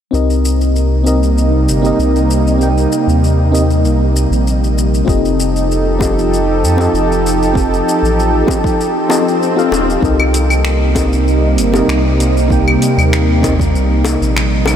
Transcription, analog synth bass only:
0.13 1.69 C2 medium
1.68 1.93 G1 medium
1.99 2.87 C2 medium
3.07 3.86 D#2 medium
3.84 4.26 C2 medium
4.31 5.03 A#1 medium
5.08 6.64 F1 medium
6.63 6.88 F2 medium
6.94 7.82 F1 medium
8.03 8.44 A1 medium
9.72 9.97 D#1 medium
10.03 11.59 C2 loud
11.57 11.82 G1 medium
11.88 12.77 C2 medium
12.98 13.76 D#2 medium
13.75 14.17 C2 medium
14.22 14.75 A#1 medium

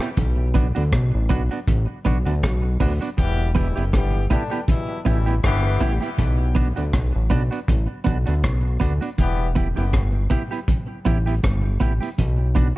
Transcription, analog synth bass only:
0.18 0.72 B1 loud
0.77 0.92 D2 medium
0.93 1.12 B1 loud
1.14 1.29 A1 medium
1.31 1.50 B1 medium
1.68 1.87 A1 loud
2.06 2.25 B1 medium
2.26 2.45 D2 loud
2.44 2.78 B1 medium
2.81 3.00 D2 medium
3.19 3.73 E1 loud
3.77 3.92 F#1 medium
3.94 4.28 G1 medium
5.07 5.41 A1 medium
5.44 5.78 G1 loud
5.81 6.00 A1 medium
6.19 6.73 B1 loud
6.78 6.93 D2 medium
6.94 7.13 B1 medium
7.15 7.30 A1 medium
7.32 7.50 B1 medium
7.69 7.88 A1 medium
8.07 8.26 B1 medium
8.28 8.46 D2 loud
8.45 8.78 B1 medium
8.82 9.00 D2 medium
9.19 9.73 E1 loud
9.78 9.92 F#1 loud
9.94 10.28 G1 medium
11.07 11.41 A1 medium
11.44 11.78 G1 medium
11.81 12.00 A1 medium
12.19 12.73 B1 loud

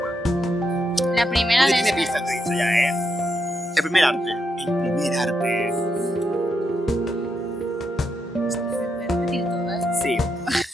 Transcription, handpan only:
0.00 0.25 A#4 medium
0.00 0.62 C5 medium
0.00 0.25 D5 medium
0.25 2.42 F3 medium
0.25 0.99 F4 medium
0.62 1.71 G5 medium
0.99 1.73 C5 medium
1.35 2.45 F5 medium
1.72 2.08 G5 medium
2.09 2.83 G5 medium
2.46 4.64 F3 medium
2.46 3.20 F4 medium
2.46 2.82 F5 soft
2.83 3.18 F5 soft
3.19 3.93 F5 medium
3.94 4.66 F4 medium
3.94 4.29 G5 medium
4.31 5.41 G5 soft
4.67 6.84 F3 medium
4.67 5.41 F4 medium
4.67 5.02 D5 medium
4.86 5.20 C5 medium
5.04 5.39 D5 soft
5.24 5.58 C5 medium
5.40 5.75 G4 medium
5.40 6.15 F5 medium
5.60 5.94 G#4 medium
5.78 6.12 F4 soft
5.96 6.31 G4 medium
6.16 6.68 F4 medium
6.16 6.50 G#4 medium
6.33 6.68 A#4 medium
6.51 6.86 G4 soft
6.69 7.04 F4 soft
6.88 7.62 A#3 medium
6.88 7.24 A#4 medium
7.25 7.60 A#4 soft
7.61 8.35 A#4 medium
8.35 9.09 A#3 medium
8.35 9.46 D5 medium
8.72 9.46 C5 medium
9.09 10.62 F3 medium
9.09 9.83 F4 medium
9.09 9.45 F5 soft
9.46 9.81 F5 soft
9.83 10.56 F5 medium
10.55 10.62 F4 medium
10.55 10.62 G5 medium

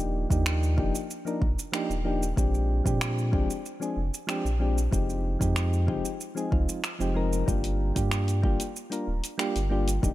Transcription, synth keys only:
0.00 0.26 F3 medium
0.00 0.26 A#3 medium
0.00 0.27 D4 medium
0.00 0.27 D#4 medium
0.00 0.27 G4 medium
0.30 0.74 F3 medium
0.30 0.74 A#3 medium
0.30 0.74 D4 medium
0.30 0.75 D#4 medium
0.30 0.75 G4 medium
0.77 0.94 F3 medium
0.77 0.95 A#3 medium
0.77 0.95 D4 medium
0.77 0.95 D#4 medium
0.77 0.96 G4 loud
1.25 1.42 F3 medium
1.25 1.42 A#3 medium
1.25 1.42 D4 medium
1.25 1.43 D#4 medium
1.25 1.43 A#4 medium
1.72 1.90 F3 medium
1.72 1.90 A#3 medium
1.72 1.91 D4 medium
1.72 1.91 D#4 medium
1.72 1.91 G4 medium
2.04 2.22 F3 medium
2.04 2.22 A#3 medium
2.04 2.23 D4 medium
2.04 2.23 D#4 medium
2.04 2.23 G4 medium
2.36 2.81 F3 medium
2.36 2.81 G#3 medium
2.36 2.82 C4 medium
2.36 2.82 D4 medium
2.36 2.82 G4 medium
2.84 3.29 F3 medium
2.84 3.29 G#3 medium
2.84 3.29 C4 medium
2.84 3.30 D4 medium
2.84 3.30 G4 medium
3.32 3.50 F3 medium
3.32 3.50 G#3 medium
3.32 3.50 C4 medium
3.32 3.50 D4 medium
3.32 3.51 G4 medium
3.80 3.97 F3 medium
3.80 3.97 G#3 medium
3.80 3.98 C4 medium
3.80 3.98 D4 medium
3.80 3.98 G#4 medium
4.27 4.45 F3 medium
4.27 4.45 G#3 medium
4.27 4.46 C4 medium
4.27 4.46 D4 medium
4.27 4.46 G4 loud
4.59 4.77 F3 medium
4.59 4.77 G#3 medium
4.59 4.78 C4 medium
4.59 4.78 D4 medium
4.59 4.78 G4 medium
4.91 5.36 F3 medium
4.91 5.36 G#3 medium
4.91 5.37 C4 medium
4.91 5.37 D#4 medium
4.91 5.37 G4 medium
5.39 5.84 F3 medium
5.39 5.84 G#3 medium
5.39 5.84 C4 medium
5.39 5.85 D#4 medium
5.39 5.85 G4 medium
5.87 6.05 F3 medium
5.87 6.05 G#3 medium
5.87 6.06 C4 medium
5.87 6.06 D#4 medium
5.87 6.06 G4 medium
6.35 6.48 F3 medium
6.35 6.49 G#3 medium
6.35 6.49 C4 medium
6.35 6.49 D#4 medium
6.35 6.49 G#4 medium
6.51 6.78 F3 medium
6.51 6.79 G#3 medium
6.51 6.79 C4 medium
6.51 6.79 D#4 medium
6.51 6.80 F4 medium
6.99 7.11 F3 medium
6.99 7.12 G#3 medium
6.99 7.12 C4 medium
6.99 7.12 D#4 medium
6.99 7.13 G4 medium
7.14 7.43 F3 medium
7.14 7.44 G#3 medium
7.14 7.44 C4 medium
7.14 7.44 D#4 medium
7.14 7.44 A#4 medium
7.46 7.91 G3 medium
7.46 7.92 A#3 medium
7.46 7.92 D4 medium
7.46 7.92 F4 medium
7.46 7.93 G4 medium
7.95 8.39 G3 medium
7.95 8.40 A#3 medium
7.95 8.40 D4 medium
7.95 8.40 F4 medium
7.95 8.40 G4 medium
8.42 8.60 G3 medium
8.42 8.60 A#3 medium
8.42 8.61 D4 medium
8.42 8.61 F4 medium
8.42 8.61 G4 loud
8.90 9.07 G3 medium
8.90 9.08 A#3 medium
8.90 9.08 D4 medium
8.90 9.08 F4 medium
8.90 9.09 A#4 medium
9.38 9.56 G3 medium
9.38 9.56 A#3 medium
9.38 9.56 D4 medium
9.38 9.57 F4 medium
9.38 9.57 G4 loud
9.70 9.88 G3 medium
9.70 9.88 A#3 medium
9.70 9.88 D4 medium
9.70 9.89 F4 medium
9.70 9.89 G4 medium
10.02 10.15 F3 medium
10.02 10.15 A#3 medium
10.02 10.15 D4 medium
10.02 10.15 D#4 medium
10.02 10.15 G4 medium

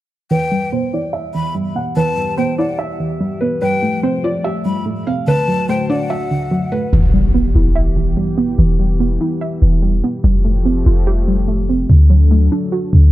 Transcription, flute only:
0.31 0.70 G5 loud
1.34 1.54 B5 medium
1.96 2.35 A5 loud
2.38 2.57 G5 medium
2.58 2.78 F#5 medium
3.62 4.01 G5 loud
4.66 4.85 B5 medium
5.27 5.66 A5 loud
5.69 5.89 G5 medium
5.90 6.89 F#5 medium

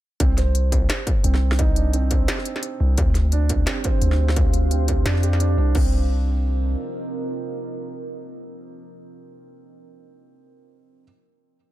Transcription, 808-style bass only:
0.20 0.88 C2 loud
1.24 2.27 C2 loud
2.80 2.96 C2 loud
2.98 3.66 D2 loud
4.02 5.05 D2 medium
5.05 5.56 F2 medium
5.58 5.74 C2 medium
5.75 6.75 C2 loud

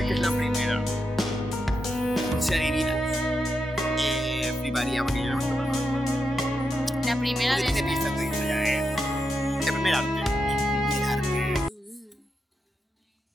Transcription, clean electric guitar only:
0.00 1.53 G#2 medium
0.00 0.88 B3 medium
0.00 0.54 D#4 medium
0.00 0.23 A#4 medium
0.24 1.52 A#4 medium
0.55 2.16 D#4 medium
0.88 2.49 G#3 medium
1.19 1.84 B3 medium
1.53 2.50 A#4 medium
1.85 2.49 B3 medium
2.18 2.50 D#4 medium
2.50 3.14 B3 soft
2.83 3.47 D#4 soft
3.15 4.44 B3 soft
3.48 4.11 D#4 soft
3.80 5.46 C#5 soft
4.13 5.41 D#4 soft
4.46 5.09 B3 soft
4.77 6.39 F#4 soft
5.10 5.73 B3 medium
5.42 6.07 D#4 soft
5.74 7.03 B3 medium
6.08 6.71 D#4 soft
6.40 8.97 C#5 medium
6.72 7.69 D#4 soft
7.04 7.69 B3 soft
7.36 7.69 F#4 medium
7.68 9.30 C#3 medium
8.01 8.32 G#3 soft
8.33 9.61 G#3 medium
8.65 9.30 C#4 soft
8.98 10.60 G#4 medium
9.31 10.92 C#4 soft
9.62 10.59 G#3 medium
9.95 11.57 E4 medium
10.28 11.68 C#3 medium
10.60 10.91 G#3 medium
10.92 11.68 G#3 medium
11.25 11.68 C#4 soft
11.56 11.68 G#4 medium

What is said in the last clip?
no es es? la primera. Si adivinas, eh, fliparía, porque yo no me estoy para nada, pero bueno. La primera Porque de tiene estas. pista, te he dicho ya, ¿eh? El primer arte. El primer arte. Uh.